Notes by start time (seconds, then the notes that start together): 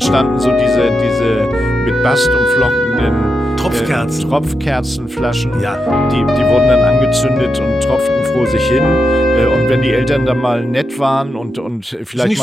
0.01 G#1 B3 C#4
0.05 F#4 G#4
0.43 D#5
0.78 A#1 C#5
1.37 C#5
1.51 A#1 A#4
1.89 B4
2.09 muted upright bass stroke
2.24 B1
2.61 D2
2.93 C#2 B3 D#4
2.97 F4 G#4 A#4
3.70 D#2
4.44 C#2
5.01 muted upright bass stroke
5.17 A#1 A#4
5.53 G1 B4
5.74 D#5
5.86 F#1 A#3 C#4 F4
5.92 G#4
6.28 D#5
6.63 A#1
7.36 C#2 C#5
7.93 muted upright bass stroke
8.09 D#2
8.46 C#2 C5
8.79 C2 A#3 C#4 E4
8.85 G4
9.55 A#1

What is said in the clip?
standen so diese, diese mit Bast umflochtenen Tropfkerzen. Äh, Tropfkerzenflaschen. Ja. Die, die wurden dann angezündet und tropften vor sich hin. Äh, und wenn die Eltern dann mal nett waren und, und Es ist vielleicht nicht